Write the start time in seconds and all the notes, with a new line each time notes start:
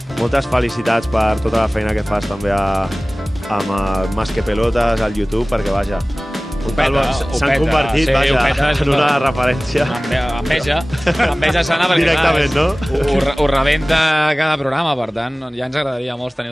Already playing: C2 F3 A3 C4 E5
0.00 closed hi-hat, ride, shaker
0.09 D3 D4 F4 C5 E5, snare, high conga
0.18 snare, closed hi-hat, ride
0.27 kick
0.35 snare, closed hi-hat, ride, shaker
0.43 D3 D4 F4 C5 D5
0.52 kick, closed hi-hat, ride
0.61 snare
0.68 D3 D4 F4 C5 D5, closed hi-hat, ride, shaker
0.86 snare, closed hi-hat, ride
1.03 C2, closed hi-hat, ride, shaker
1.12 snare, shaker
1.20 closed hi-hat, ride
1.29 D3 D4 F4 C5 E5, snare
1.38 kick, closed hi-hat, ride, shaker
1.46 D3 D4 F4 C5 D5, snare, high conga
1.55 snare, closed hi-hat, ride
1.64 kick, snare
1.72 G2 F3 D4, closed hi-hat, ride, shaker
1.81 C2, ride
1.89 G1, kick, closed hi-hat, ride
1.98 snare, ride
2.06 G3 D4 A4 C5 F5, closed hi-hat, ride, shaker
2.15 ride
2.23 snare, closed hi-hat, ride
2.40 F1, closed hi-hat, ride, shaker
2.50 shaker
2.58 closed hi-hat, ride
2.67 snare
2.75 closed hi-hat, ride, shaker
2.83 G3 D4 A4 C5 F5, snare, high conga
2.92 snare, closed hi-hat, ride
3.01 kick
3.09 snare, closed hi-hat, ride, shaker
3.17 G3 D4 A4 C5 E5
3.26 kick, closed hi-hat, ride
3.35 snare
3.42 G3 D4 A4 C5 E5, closed hi-hat, ride, shaker
3.60 snare, closed hi-hat, ride
3.78 F1, closed hi-hat, ride, shaker
3.87 snare, shaker
3.95 closed hi-hat, ride
4.03 G3 D4 A4 C5 F5, snare
4.12 kick, closed hi-hat, ride, shaker
4.21 snare, high conga
4.29 E1, snare, closed hi-hat, ride
4.37 G3 D4 A4 C5 F5, kick, snare
4.46 E3 G3 B3 D4 E4 G4 B4 E5, closed hi-hat, ride, shaker
4.55 ride
4.63 E1, kick, closed hi-hat, ride
4.72 snare, ride
4.80 E3 E4 G4 B4 D5, closed hi-hat, ride, shaker
4.89 ride
4.98 snare, closed hi-hat, ride
5.15 D1, closed hi-hat, ride, shaker
5.24 shaker
5.32 closed hi-hat, ride
5.41 snare
5.49 closed hi-hat, ride, shaker
5.57 E3 E4 G4 B4 D5, snare, high conga
5.66 snare, closed hi-hat, ride
5.75 kick
5.83 snare, closed hi-hat, ride, shaker
5.92 E3 E4 G4 B4 D5
6.00 kick, closed hi-hat, ride
6.10 snare
6.16 E3 E4 G4 B4 D5, closed hi-hat, ride, shaker
6.35 snare, closed hi-hat, ride
6.52 D1, closed hi-hat, ride, shaker
6.61 snare, shaker
6.69 closed hi-hat, ride
6.77 E3 E4 G4 B4 D5, snare
6.86 kick, closed hi-hat, ride, shaker
6.94 E3 E4 G4 B4 D5, snare, high conga
7.03 snare, closed hi-hat, ride
7.12 kick, snare
7.20 E2, closed hi-hat, ride, shaker
7.29 A1, ride
7.37 A1 B3 C#4, kick, closed hi-hat, ride
7.46 snare, ride
7.54 A3 E4 G4 B4 C#5, closed hi-hat, ride, shaker
7.64 ride
7.72 snare, closed hi-hat, ride
7.89 G1, closed hi-hat, ride, shaker
7.98 shaker
8.06 closed hi-hat, ride
8.15 snare
8.23 closed hi-hat, ride, shaker
8.32 A3 E4 G4 B4 C#5, snare, high conga
8.40 snare, closed hi-hat, ride
8.50 kick
8.57 snare, closed hi-hat, ride, shaker
8.66 A3 E4 G4 B4 C#5
8.75 kick, closed hi-hat, ride
8.84 snare
8.90 A3 E4 G4 B4 C#5, closed hi-hat, ride, shaker
9.01 snare
9.09 snare, closed hi-hat, ride
9.26 G1, closed hi-hat, ride, shaker
9.35 snare, shaker
9.43 closed hi-hat, ride
9.52 A3 E4 G4 B4 C#5, snare
9.61 kick, snare, closed hi-hat, ride, shaker
9.69 B1, snare, high conga
9.78 snare, closed hi-hat, ride
9.86 A3 E4 G4 B4 C#5, high conga
9.94 D3 D4 F4 C5 F5, clap, closed hi-hat, ride, shaker
10.04 snare, clap, ride
10.12 D1 F3 A3 C4 E5, kick, closed hi-hat, ride
10.21 snare, ride
10.28 D3 D4 F4 C5 E5, closed hi-hat, ride, shaker
10.38 A4, ride
10.46 snare, closed hi-hat, ride
10.63 C2 G4, closed hi-hat, ride, shaker
10.72 G4, shaker
10.81 closed hi-hat, ride
10.90 snare
10.98 closed hi-hat, ride, shaker
11.06 D3 D4 F4 C5 E5, snare, high conga
11.15 snare, closed hi-hat, ride
11.24 F4, kick
11.32 snare, closed hi-hat, ride, shaker
11.41 D3 D4 F4 G4 C5 D5
11.49 kick, closed hi-hat, ride
11.58 snare
11.65 D3 D4 F4 C5 D5, closed hi-hat, ride, shaker
11.75 G4
11.83 snare, closed hi-hat, ride
12.00 C2 A4, closed hi-hat, ride, shaker
12.10 snare, shaker
12.18 closed hi-hat, ride
12.26 D3 D4 F4 C5 E5, snare
12.35 kick, closed hi-hat, ride, shaker
12.43 D3 D4 F4 C5 D5, snare, high conga
12.52 snare, closed hi-hat, ride
12.61 kick, snare
12.69 G2 F3 D4, closed hi-hat, ride, shaker
12.78 C2, ride
12.86 G1, kick, closed hi-hat, ride
12.95 snare, ride
13.03 G3 D4 A4 C5 F5, closed hi-hat, ride, shaker
13.12 ride
13.21 snare, closed hi-hat, ride
13.38 F1, closed hi-hat, ride, shaker
13.47 shaker
13.55 closed hi-hat, ride
13.64 snare
13.72 closed hi-hat, ride, shaker
13.80 G3 D4 A4 C5 F5, snare, high conga
13.89 snare, closed hi-hat, ride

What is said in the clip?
Moltes felicitats per tota la feina que fas també a, amb el Más que Pelotes, al YouTube, perquè vaja, un tal- s'han convertit, Sí, vaja, en una- referència. Enve- enveja, enveja sana perquè Directament, clar, no? és- Ho, ho, re- ho rebenta cada programa, per tant, ja ens agradaria molt tenir